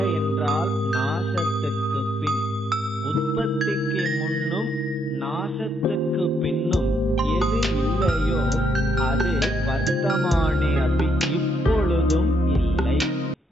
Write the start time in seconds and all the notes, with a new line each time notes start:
Already playing: G#2 G#3 C4 G4 A#4 D#6
0.48 D#6
0.93 G6
1.38 D#6
2.27 D#6
2.72 E6
3.14 C#3 G#3 D#4 E4 A#4
3.61 G#6
3.99 A6
4.06 A#6
5.83 D#3 A#3 C#4 F4 G4 C5
6.72 G#1 G#2 C3 G#3 A#3 G4 C5, kick, closed hi-hat
7.18 G5 C6
7.41 D#6, cross-stick
7.63 clap, closed hi-hat
8.02 E6
8.07 G#1 F6, kick
8.52 closed hi-hat
8.75 G6
8.97 F6
9.20 G6, cross-stick
9.42 D#5 G#6, clap, closed hi-hat
9.85 C#3 F3 G#3 C4 D#4 F4 C5 G#6, closed hi-hat
10.10 F6
10.31 C#2, kick, closed hi-hat
10.76 G#4
10.99 cross-stick
11.21 clap, closed hi-hat
11.65 C#2 G4, kick
12.10 closed hi-hat
12.55 C#2, kick
12.79 cross-stick
13.00 A#4, clap, closed hi-hat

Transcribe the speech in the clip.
என்றால் நாசத்துக்கு பின். உற்பத்திக்கு முன்னும் நாசத்துக்கு பின்னும் எது இல்லையோ அது வர்த்தமானே அப்பி இப்பொழுதும் இல்லை.